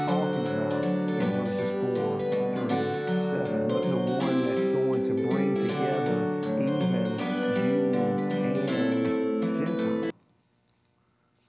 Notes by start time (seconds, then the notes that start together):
Already playing: D3 D4 F#4
0.08 F#3 C5
0.33 F#4
0.46 A2
0.70 D4
0.83 F#3
1.08 A4
1.20 G2 B3 D4 B4
1.45 D4
1.58 G3
1.95 D3
2.19 B4
2.32 B2
2.56 C3
2.69 D3 D4 F#4 A4
2.94 F#4
3.07 F#3
3.45 A2
3.69 C5
3.82 F#3
4.07 F#4
4.20 C3 C4 E4 G4
4.44 E4
4.56 G3
4.93 G2
5.17 A4
5.31 G3
5.55 E4
5.68 D3 D4 F#4 A4
5.93 F#4
6.06 F#3
6.43 A2
6.67 C5
6.80 F#3
7.05 F#4
7.18 G2 B3 D4 B4
7.42 D4
7.55 G3
7.93 D3
8.18 B4
8.31 G3
8.55 D4
8.67 A2 C4 E4 A4
8.91 E4
9.05 A3
9.42 E3
9.66 B4
9.79 A3
10.03 E4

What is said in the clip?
talking about in verses 4 through 7. The, the one that's going to bring together even Jew and Gentile.